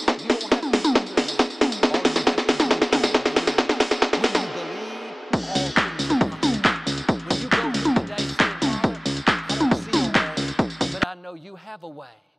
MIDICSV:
0, 0, Header, 1, 3, 480
1, 0, Start_track
1, 0, Tempo, 437956
1, 85, Time_signature, 4, 2, 24, 8
1, 12095, End_track
2, 0, Start_track
2, 0, Title_t, "FM bass"
2, 0, Program_c, 0, 39
2, 6084, Note_on_c, 0, 37, 100
2, 6248, Note_off_c, 0, 37, 0
2, 6564, Note_on_c, 0, 37, 87
2, 6728, Note_off_c, 0, 37, 0
2, 6805, Note_on_c, 0, 32, 89
2, 6969, Note_off_c, 0, 32, 0
2, 7045, Note_on_c, 0, 37, 87
2, 7209, Note_off_c, 0, 37, 0
2, 7525, Note_on_c, 0, 37, 97
2, 7688, Note_off_c, 0, 37, 0
2, 8006, Note_on_c, 0, 37, 98
2, 8169, Note_off_c, 0, 37, 0
2, 8484, Note_on_c, 0, 37, 87
2, 8648, Note_off_c, 0, 37, 0
2, 8726, Note_on_c, 0, 32, 90
2, 8889, Note_off_c, 0, 32, 0
2, 8965, Note_on_c, 0, 37, 89
2, 9128, Note_off_c, 0, 37, 0
2, 9445, Note_on_c, 0, 37, 98
2, 9608, Note_off_c, 0, 37, 0
2, 9924, Note_on_c, 0, 37, 101
2, 10088, Note_off_c, 0, 37, 0
2, 10405, Note_on_c, 0, 37, 86
2, 10568, Note_off_c, 0, 37, 0
2, 10646, Note_on_c, 0, 32, 90
2, 10809, Note_off_c, 0, 32, 0
2, 10884, Note_on_c, 0, 37, 87
2, 11048, Note_off_c, 0, 37, 0
2, 11364, Note_on_c, 0, 37, 95
2, 11528, Note_off_c, 0, 37, 0
2, 11846, Note_on_c, 0, 37, 99
2, 12009, Note_off_c, 0, 37, 0
2, 12095, End_track
3, 0, Start_track
3, 0, Title_t, "Drums"
3, 86, Note_on_c, 9, 36, 117
3, 86, Note_on_c, 9, 38, 83
3, 86, Note_on_c, 9, 42, 54
3, 86, Note_on_c, 9, 54, 56
3, 196, Note_off_c, 9, 36, 0
3, 196, Note_off_c, 9, 38, 0
3, 196, Note_off_c, 9, 42, 0
3, 196, Note_off_c, 9, 54, 0
3, 205, Note_on_c, 9, 42, 26
3, 205, Note_on_c, 9, 54, 33
3, 315, Note_off_c, 9, 42, 0
3, 315, Note_off_c, 9, 54, 0
3, 325, Note_on_c, 9, 38, 86
3, 325, Note_on_c, 9, 46, 106
3, 326, Note_on_c, 9, 36, 59
3, 434, Note_off_c, 9, 38, 0
3, 434, Note_off_c, 9, 46, 0
3, 436, Note_off_c, 9, 36, 0
3, 446, Note_on_c, 9, 42, 51
3, 446, Note_on_c, 9, 54, 67
3, 555, Note_off_c, 9, 42, 0
3, 555, Note_off_c, 9, 54, 0
3, 565, Note_on_c, 9, 38, 87
3, 565, Note_on_c, 9, 42, 55
3, 565, Note_on_c, 9, 54, 56
3, 566, Note_on_c, 9, 36, 114
3, 675, Note_off_c, 9, 38, 0
3, 675, Note_off_c, 9, 42, 0
3, 675, Note_off_c, 9, 54, 0
3, 676, Note_off_c, 9, 36, 0
3, 685, Note_on_c, 9, 42, 27
3, 685, Note_on_c, 9, 47, 62
3, 685, Note_on_c, 9, 54, 34
3, 795, Note_off_c, 9, 42, 0
3, 795, Note_off_c, 9, 47, 0
3, 795, Note_off_c, 9, 54, 0
3, 804, Note_on_c, 9, 38, 87
3, 804, Note_on_c, 9, 46, 100
3, 914, Note_off_c, 9, 38, 0
3, 914, Note_off_c, 9, 46, 0
3, 925, Note_on_c, 9, 42, 52
3, 925, Note_on_c, 9, 47, 80
3, 925, Note_on_c, 9, 54, 65
3, 1035, Note_off_c, 9, 42, 0
3, 1035, Note_off_c, 9, 47, 0
3, 1035, Note_off_c, 9, 54, 0
3, 1045, Note_on_c, 9, 38, 88
3, 1045, Note_on_c, 9, 42, 51
3, 1045, Note_on_c, 9, 54, 55
3, 1046, Note_on_c, 9, 36, 118
3, 1155, Note_off_c, 9, 38, 0
3, 1155, Note_off_c, 9, 42, 0
3, 1155, Note_off_c, 9, 54, 0
3, 1156, Note_off_c, 9, 36, 0
3, 1166, Note_on_c, 9, 42, 27
3, 1166, Note_on_c, 9, 54, 35
3, 1276, Note_off_c, 9, 42, 0
3, 1276, Note_off_c, 9, 54, 0
3, 1286, Note_on_c, 9, 38, 87
3, 1286, Note_on_c, 9, 46, 98
3, 1395, Note_off_c, 9, 38, 0
3, 1395, Note_off_c, 9, 46, 0
3, 1406, Note_on_c, 9, 42, 54
3, 1406, Note_on_c, 9, 54, 67
3, 1516, Note_off_c, 9, 42, 0
3, 1516, Note_off_c, 9, 54, 0
3, 1526, Note_on_c, 9, 36, 115
3, 1526, Note_on_c, 9, 38, 89
3, 1526, Note_on_c, 9, 42, 53
3, 1526, Note_on_c, 9, 54, 57
3, 1635, Note_off_c, 9, 36, 0
3, 1636, Note_off_c, 9, 38, 0
3, 1636, Note_off_c, 9, 42, 0
3, 1636, Note_off_c, 9, 54, 0
3, 1646, Note_on_c, 9, 42, 25
3, 1646, Note_on_c, 9, 54, 35
3, 1756, Note_off_c, 9, 42, 0
3, 1756, Note_off_c, 9, 54, 0
3, 1767, Note_on_c, 9, 38, 89
3, 1767, Note_on_c, 9, 46, 100
3, 1767, Note_on_c, 9, 47, 63
3, 1876, Note_off_c, 9, 38, 0
3, 1876, Note_off_c, 9, 46, 0
3, 1876, Note_off_c, 9, 47, 0
3, 1886, Note_on_c, 9, 42, 53
3, 1886, Note_on_c, 9, 54, 67
3, 1996, Note_off_c, 9, 42, 0
3, 1996, Note_off_c, 9, 54, 0
3, 2006, Note_on_c, 9, 36, 114
3, 2007, Note_on_c, 9, 38, 97
3, 2007, Note_on_c, 9, 42, 56
3, 2007, Note_on_c, 9, 54, 56
3, 2115, Note_off_c, 9, 36, 0
3, 2116, Note_off_c, 9, 38, 0
3, 2116, Note_off_c, 9, 42, 0
3, 2116, Note_off_c, 9, 54, 0
3, 2127, Note_on_c, 9, 38, 82
3, 2127, Note_on_c, 9, 42, 27
3, 2127, Note_on_c, 9, 54, 32
3, 2236, Note_off_c, 9, 38, 0
3, 2236, Note_off_c, 9, 42, 0
3, 2236, Note_off_c, 9, 54, 0
3, 2246, Note_on_c, 9, 38, 95
3, 2246, Note_on_c, 9, 46, 100
3, 2356, Note_off_c, 9, 38, 0
3, 2356, Note_off_c, 9, 46, 0
3, 2365, Note_on_c, 9, 38, 82
3, 2365, Note_on_c, 9, 42, 54
3, 2365, Note_on_c, 9, 54, 65
3, 2475, Note_off_c, 9, 38, 0
3, 2475, Note_off_c, 9, 42, 0
3, 2475, Note_off_c, 9, 54, 0
3, 2486, Note_on_c, 9, 36, 116
3, 2486, Note_on_c, 9, 38, 99
3, 2486, Note_on_c, 9, 42, 55
3, 2486, Note_on_c, 9, 54, 56
3, 2595, Note_off_c, 9, 36, 0
3, 2595, Note_off_c, 9, 38, 0
3, 2595, Note_off_c, 9, 42, 0
3, 2595, Note_off_c, 9, 54, 0
3, 2606, Note_on_c, 9, 38, 83
3, 2606, Note_on_c, 9, 42, 27
3, 2606, Note_on_c, 9, 54, 33
3, 2716, Note_off_c, 9, 38, 0
3, 2716, Note_off_c, 9, 42, 0
3, 2716, Note_off_c, 9, 54, 0
3, 2726, Note_on_c, 9, 38, 99
3, 2726, Note_on_c, 9, 46, 99
3, 2836, Note_off_c, 9, 38, 0
3, 2836, Note_off_c, 9, 46, 0
3, 2846, Note_on_c, 9, 38, 84
3, 2846, Note_on_c, 9, 42, 54
3, 2846, Note_on_c, 9, 47, 79
3, 2846, Note_on_c, 9, 54, 66
3, 2956, Note_off_c, 9, 38, 0
3, 2956, Note_off_c, 9, 42, 0
3, 2956, Note_off_c, 9, 47, 0
3, 2956, Note_off_c, 9, 54, 0
3, 2966, Note_on_c, 9, 36, 114
3, 2967, Note_on_c, 9, 38, 98
3, 2967, Note_on_c, 9, 42, 54
3, 2967, Note_on_c, 9, 54, 54
3, 3075, Note_off_c, 9, 36, 0
3, 3076, Note_off_c, 9, 38, 0
3, 3076, Note_off_c, 9, 42, 0
3, 3076, Note_off_c, 9, 54, 0
3, 3086, Note_on_c, 9, 38, 90
3, 3086, Note_on_c, 9, 42, 27
3, 3086, Note_on_c, 9, 54, 35
3, 3196, Note_off_c, 9, 38, 0
3, 3196, Note_off_c, 9, 42, 0
3, 3196, Note_off_c, 9, 54, 0
3, 3207, Note_on_c, 9, 38, 98
3, 3207, Note_on_c, 9, 46, 103
3, 3207, Note_on_c, 9, 47, 76
3, 3316, Note_off_c, 9, 38, 0
3, 3316, Note_off_c, 9, 46, 0
3, 3316, Note_off_c, 9, 47, 0
3, 3327, Note_on_c, 9, 38, 92
3, 3327, Note_on_c, 9, 42, 55
3, 3327, Note_on_c, 9, 54, 66
3, 3437, Note_off_c, 9, 38, 0
3, 3437, Note_off_c, 9, 42, 0
3, 3437, Note_off_c, 9, 54, 0
3, 3446, Note_on_c, 9, 36, 114
3, 3447, Note_on_c, 9, 38, 101
3, 3447, Note_on_c, 9, 42, 55
3, 3447, Note_on_c, 9, 54, 56
3, 3555, Note_off_c, 9, 36, 0
3, 3556, Note_off_c, 9, 38, 0
3, 3556, Note_off_c, 9, 42, 0
3, 3556, Note_off_c, 9, 54, 0
3, 3567, Note_on_c, 9, 38, 91
3, 3567, Note_on_c, 9, 42, 27
3, 3567, Note_on_c, 9, 54, 34
3, 3677, Note_off_c, 9, 38, 0
3, 3677, Note_off_c, 9, 42, 0
3, 3677, Note_off_c, 9, 54, 0
3, 3687, Note_on_c, 9, 38, 98
3, 3687, Note_on_c, 9, 46, 97
3, 3797, Note_off_c, 9, 38, 0
3, 3797, Note_off_c, 9, 46, 0
3, 3807, Note_on_c, 9, 38, 88
3, 3807, Note_on_c, 9, 42, 55
3, 3807, Note_on_c, 9, 54, 68
3, 3917, Note_off_c, 9, 38, 0
3, 3917, Note_off_c, 9, 42, 0
3, 3917, Note_off_c, 9, 54, 0
3, 3926, Note_on_c, 9, 36, 118
3, 3927, Note_on_c, 9, 38, 107
3, 3927, Note_on_c, 9, 42, 58
3, 3927, Note_on_c, 9, 54, 54
3, 4035, Note_off_c, 9, 36, 0
3, 4037, Note_off_c, 9, 38, 0
3, 4037, Note_off_c, 9, 42, 0
3, 4037, Note_off_c, 9, 54, 0
3, 4048, Note_on_c, 9, 38, 90
3, 4048, Note_on_c, 9, 42, 29
3, 4048, Note_on_c, 9, 47, 62
3, 4048, Note_on_c, 9, 54, 31
3, 4157, Note_off_c, 9, 38, 0
3, 4157, Note_off_c, 9, 42, 0
3, 4157, Note_off_c, 9, 47, 0
3, 4157, Note_off_c, 9, 54, 0
3, 4165, Note_on_c, 9, 36, 59
3, 4167, Note_on_c, 9, 38, 104
3, 4167, Note_on_c, 9, 46, 106
3, 4275, Note_off_c, 9, 36, 0
3, 4277, Note_off_c, 9, 38, 0
3, 4277, Note_off_c, 9, 46, 0
3, 4287, Note_on_c, 9, 38, 88
3, 4287, Note_on_c, 9, 42, 56
3, 4287, Note_on_c, 9, 54, 61
3, 4396, Note_off_c, 9, 38, 0
3, 4396, Note_off_c, 9, 42, 0
3, 4396, Note_off_c, 9, 54, 0
3, 4405, Note_on_c, 9, 36, 120
3, 4407, Note_on_c, 9, 38, 106
3, 4407, Note_on_c, 9, 42, 58
3, 4407, Note_on_c, 9, 54, 53
3, 4515, Note_off_c, 9, 36, 0
3, 4517, Note_off_c, 9, 38, 0
3, 4517, Note_off_c, 9, 42, 0
3, 4517, Note_off_c, 9, 54, 0
3, 4527, Note_on_c, 9, 38, 94
3, 4527, Note_on_c, 9, 42, 28
3, 4527, Note_on_c, 9, 47, 57
3, 4527, Note_on_c, 9, 54, 33
3, 4636, Note_off_c, 9, 38, 0
3, 4636, Note_off_c, 9, 42, 0
3, 4636, Note_off_c, 9, 47, 0
3, 4636, Note_off_c, 9, 54, 0
3, 4646, Note_on_c, 9, 38, 105
3, 4646, Note_on_c, 9, 46, 105
3, 4755, Note_off_c, 9, 38, 0
3, 4755, Note_off_c, 9, 46, 0
3, 4766, Note_on_c, 9, 38, 92
3, 4766, Note_on_c, 9, 42, 56
3, 4766, Note_on_c, 9, 47, 74
3, 4766, Note_on_c, 9, 54, 64
3, 4875, Note_off_c, 9, 38, 0
3, 4875, Note_off_c, 9, 42, 0
3, 4875, Note_off_c, 9, 47, 0
3, 4875, Note_off_c, 9, 54, 0
3, 5845, Note_on_c, 9, 36, 123
3, 5845, Note_on_c, 9, 42, 58
3, 5845, Note_on_c, 9, 49, 103
3, 5845, Note_on_c, 9, 54, 42
3, 5955, Note_off_c, 9, 36, 0
3, 5955, Note_off_c, 9, 42, 0
3, 5955, Note_off_c, 9, 49, 0
3, 5955, Note_off_c, 9, 54, 0
3, 5966, Note_on_c, 9, 42, 27
3, 6075, Note_off_c, 9, 42, 0
3, 6085, Note_on_c, 9, 46, 109
3, 6085, Note_on_c, 9, 54, 72
3, 6195, Note_off_c, 9, 46, 0
3, 6195, Note_off_c, 9, 54, 0
3, 6205, Note_on_c, 9, 42, 54
3, 6205, Note_on_c, 9, 54, 30
3, 6315, Note_off_c, 9, 42, 0
3, 6315, Note_off_c, 9, 54, 0
3, 6325, Note_on_c, 9, 36, 123
3, 6326, Note_on_c, 9, 39, 127
3, 6326, Note_on_c, 9, 42, 57
3, 6326, Note_on_c, 9, 54, 42
3, 6435, Note_off_c, 9, 36, 0
3, 6435, Note_off_c, 9, 39, 0
3, 6435, Note_off_c, 9, 42, 0
3, 6435, Note_off_c, 9, 54, 0
3, 6446, Note_on_c, 9, 42, 28
3, 6556, Note_off_c, 9, 42, 0
3, 6566, Note_on_c, 9, 46, 106
3, 6566, Note_on_c, 9, 54, 74
3, 6675, Note_off_c, 9, 46, 0
3, 6675, Note_off_c, 9, 54, 0
3, 6686, Note_on_c, 9, 42, 54
3, 6686, Note_on_c, 9, 47, 76
3, 6686, Note_on_c, 9, 54, 31
3, 6796, Note_off_c, 9, 42, 0
3, 6796, Note_off_c, 9, 47, 0
3, 6796, Note_off_c, 9, 54, 0
3, 6805, Note_on_c, 9, 36, 118
3, 6805, Note_on_c, 9, 42, 57
3, 6805, Note_on_c, 9, 54, 41
3, 6915, Note_off_c, 9, 36, 0
3, 6915, Note_off_c, 9, 42, 0
3, 6915, Note_off_c, 9, 54, 0
3, 6926, Note_on_c, 9, 42, 29
3, 7035, Note_off_c, 9, 42, 0
3, 7045, Note_on_c, 9, 46, 108
3, 7045, Note_on_c, 9, 47, 76
3, 7045, Note_on_c, 9, 54, 70
3, 7155, Note_off_c, 9, 46, 0
3, 7155, Note_off_c, 9, 47, 0
3, 7155, Note_off_c, 9, 54, 0
3, 7166, Note_on_c, 9, 42, 57
3, 7166, Note_on_c, 9, 54, 31
3, 7276, Note_off_c, 9, 42, 0
3, 7276, Note_off_c, 9, 54, 0
3, 7286, Note_on_c, 9, 36, 121
3, 7286, Note_on_c, 9, 39, 127
3, 7286, Note_on_c, 9, 42, 57
3, 7286, Note_on_c, 9, 54, 41
3, 7395, Note_off_c, 9, 36, 0
3, 7396, Note_off_c, 9, 39, 0
3, 7396, Note_off_c, 9, 42, 0
3, 7396, Note_off_c, 9, 54, 0
3, 7406, Note_on_c, 9, 42, 28
3, 7516, Note_off_c, 9, 42, 0
3, 7526, Note_on_c, 9, 46, 104
3, 7526, Note_on_c, 9, 54, 70
3, 7636, Note_off_c, 9, 46, 0
3, 7636, Note_off_c, 9, 54, 0
3, 7646, Note_on_c, 9, 42, 56
3, 7646, Note_on_c, 9, 54, 31
3, 7756, Note_off_c, 9, 42, 0
3, 7756, Note_off_c, 9, 54, 0
3, 7766, Note_on_c, 9, 36, 122
3, 7766, Note_on_c, 9, 42, 58
3, 7766, Note_on_c, 9, 54, 42
3, 7876, Note_off_c, 9, 36, 0
3, 7876, Note_off_c, 9, 42, 0
3, 7876, Note_off_c, 9, 54, 0
3, 7886, Note_on_c, 9, 42, 27
3, 7996, Note_off_c, 9, 42, 0
3, 8006, Note_on_c, 9, 36, 65
3, 8006, Note_on_c, 9, 46, 110
3, 8006, Note_on_c, 9, 54, 72
3, 8115, Note_off_c, 9, 46, 0
3, 8115, Note_off_c, 9, 54, 0
3, 8116, Note_off_c, 9, 36, 0
3, 8126, Note_on_c, 9, 42, 54
3, 8126, Note_on_c, 9, 54, 30
3, 8236, Note_off_c, 9, 42, 0
3, 8236, Note_off_c, 9, 54, 0
3, 8246, Note_on_c, 9, 36, 127
3, 8246, Note_on_c, 9, 39, 123
3, 8246, Note_on_c, 9, 42, 57
3, 8246, Note_on_c, 9, 54, 41
3, 8356, Note_off_c, 9, 36, 0
3, 8356, Note_off_c, 9, 39, 0
3, 8356, Note_off_c, 9, 42, 0
3, 8356, Note_off_c, 9, 54, 0
3, 8366, Note_on_c, 9, 42, 27
3, 8366, Note_on_c, 9, 47, 62
3, 8476, Note_off_c, 9, 42, 0
3, 8476, Note_off_c, 9, 47, 0
3, 8486, Note_on_c, 9, 46, 110
3, 8486, Note_on_c, 9, 54, 74
3, 8596, Note_off_c, 9, 46, 0
3, 8596, Note_off_c, 9, 54, 0
3, 8606, Note_on_c, 9, 42, 53
3, 8606, Note_on_c, 9, 47, 77
3, 8606, Note_on_c, 9, 54, 29
3, 8716, Note_off_c, 9, 42, 0
3, 8716, Note_off_c, 9, 47, 0
3, 8716, Note_off_c, 9, 54, 0
3, 8726, Note_on_c, 9, 42, 53
3, 8726, Note_on_c, 9, 54, 42
3, 8727, Note_on_c, 9, 36, 121
3, 8836, Note_off_c, 9, 36, 0
3, 8836, Note_off_c, 9, 42, 0
3, 8836, Note_off_c, 9, 54, 0
3, 8846, Note_on_c, 9, 42, 28
3, 8955, Note_off_c, 9, 42, 0
3, 8966, Note_on_c, 9, 46, 112
3, 8966, Note_on_c, 9, 54, 69
3, 9076, Note_off_c, 9, 46, 0
3, 9076, Note_off_c, 9, 54, 0
3, 9086, Note_on_c, 9, 42, 55
3, 9086, Note_on_c, 9, 54, 31
3, 9196, Note_off_c, 9, 42, 0
3, 9196, Note_off_c, 9, 54, 0
3, 9205, Note_on_c, 9, 39, 127
3, 9205, Note_on_c, 9, 42, 54
3, 9205, Note_on_c, 9, 54, 42
3, 9206, Note_on_c, 9, 36, 127
3, 9315, Note_off_c, 9, 39, 0
3, 9315, Note_off_c, 9, 42, 0
3, 9315, Note_off_c, 9, 54, 0
3, 9316, Note_off_c, 9, 36, 0
3, 9326, Note_on_c, 9, 42, 27
3, 9435, Note_off_c, 9, 42, 0
3, 9445, Note_on_c, 9, 46, 109
3, 9445, Note_on_c, 9, 47, 61
3, 9445, Note_on_c, 9, 54, 69
3, 9555, Note_off_c, 9, 46, 0
3, 9555, Note_off_c, 9, 47, 0
3, 9555, Note_off_c, 9, 54, 0
3, 9566, Note_on_c, 9, 42, 53
3, 9566, Note_on_c, 9, 54, 31
3, 9675, Note_off_c, 9, 42, 0
3, 9675, Note_off_c, 9, 54, 0
3, 9686, Note_on_c, 9, 36, 127
3, 9686, Note_on_c, 9, 42, 53
3, 9686, Note_on_c, 9, 54, 43
3, 9795, Note_off_c, 9, 42, 0
3, 9795, Note_off_c, 9, 54, 0
3, 9796, Note_off_c, 9, 36, 0
3, 9806, Note_on_c, 9, 42, 27
3, 9916, Note_off_c, 9, 42, 0
3, 9926, Note_on_c, 9, 46, 115
3, 9926, Note_on_c, 9, 54, 75
3, 10036, Note_off_c, 9, 46, 0
3, 10036, Note_off_c, 9, 54, 0
3, 10046, Note_on_c, 9, 42, 52
3, 10046, Note_on_c, 9, 54, 30
3, 10156, Note_off_c, 9, 42, 0
3, 10156, Note_off_c, 9, 54, 0
3, 10166, Note_on_c, 9, 36, 126
3, 10166, Note_on_c, 9, 39, 127
3, 10166, Note_on_c, 9, 42, 53
3, 10166, Note_on_c, 9, 54, 43
3, 10276, Note_off_c, 9, 36, 0
3, 10276, Note_off_c, 9, 39, 0
3, 10276, Note_off_c, 9, 42, 0
3, 10276, Note_off_c, 9, 54, 0
3, 10286, Note_on_c, 9, 42, 26
3, 10396, Note_off_c, 9, 42, 0
3, 10406, Note_on_c, 9, 46, 110
3, 10406, Note_on_c, 9, 54, 73
3, 10516, Note_off_c, 9, 46, 0
3, 10516, Note_off_c, 9, 54, 0
3, 10526, Note_on_c, 9, 42, 51
3, 10526, Note_on_c, 9, 47, 78
3, 10526, Note_on_c, 9, 54, 31
3, 10636, Note_off_c, 9, 42, 0
3, 10636, Note_off_c, 9, 47, 0
3, 10636, Note_off_c, 9, 54, 0
3, 10646, Note_on_c, 9, 36, 127
3, 10646, Note_on_c, 9, 42, 54
3, 10646, Note_on_c, 9, 54, 42
3, 10755, Note_off_c, 9, 42, 0
3, 10755, Note_off_c, 9, 54, 0
3, 10756, Note_off_c, 9, 36, 0
3, 10766, Note_on_c, 9, 42, 27
3, 10875, Note_off_c, 9, 42, 0
3, 10885, Note_on_c, 9, 46, 111
3, 10885, Note_on_c, 9, 47, 85
3, 10885, Note_on_c, 9, 54, 72
3, 10995, Note_off_c, 9, 46, 0
3, 10995, Note_off_c, 9, 47, 0
3, 10995, Note_off_c, 9, 54, 0
3, 11006, Note_on_c, 9, 42, 53
3, 11006, Note_on_c, 9, 54, 32
3, 11116, Note_off_c, 9, 42, 0
3, 11116, Note_off_c, 9, 54, 0
3, 11126, Note_on_c, 9, 36, 127
3, 11126, Note_on_c, 9, 39, 124
3, 11126, Note_on_c, 9, 42, 52
3, 11126, Note_on_c, 9, 54, 41
3, 11236, Note_off_c, 9, 36, 0
3, 11236, Note_off_c, 9, 39, 0
3, 11236, Note_off_c, 9, 42, 0
3, 11236, Note_off_c, 9, 54, 0
3, 11246, Note_on_c, 9, 42, 26
3, 11356, Note_off_c, 9, 42, 0
3, 11367, Note_on_c, 9, 46, 109
3, 11367, Note_on_c, 9, 54, 70
3, 11476, Note_off_c, 9, 46, 0
3, 11476, Note_off_c, 9, 54, 0
3, 11487, Note_on_c, 9, 42, 51
3, 11487, Note_on_c, 9, 54, 31
3, 11597, Note_off_c, 9, 42, 0
3, 11597, Note_off_c, 9, 54, 0
3, 11606, Note_on_c, 9, 36, 121
3, 11607, Note_on_c, 9, 42, 53
3, 11607, Note_on_c, 9, 54, 45
3, 11716, Note_off_c, 9, 36, 0
3, 11717, Note_off_c, 9, 42, 0
3, 11717, Note_off_c, 9, 54, 0
3, 11727, Note_on_c, 9, 42, 26
3, 11727, Note_on_c, 9, 54, 32
3, 11836, Note_off_c, 9, 42, 0
3, 11836, Note_off_c, 9, 54, 0
3, 11846, Note_on_c, 9, 36, 64
3, 11846, Note_on_c, 9, 46, 116
3, 11846, Note_on_c, 9, 54, 76
3, 11956, Note_off_c, 9, 36, 0
3, 11956, Note_off_c, 9, 46, 0
3, 11956, Note_off_c, 9, 54, 0
3, 11966, Note_on_c, 9, 42, 50
3, 11966, Note_on_c, 9, 54, 33
3, 12076, Note_off_c, 9, 42, 0
3, 12076, Note_off_c, 9, 54, 0
3, 12095, End_track
0, 0, End_of_file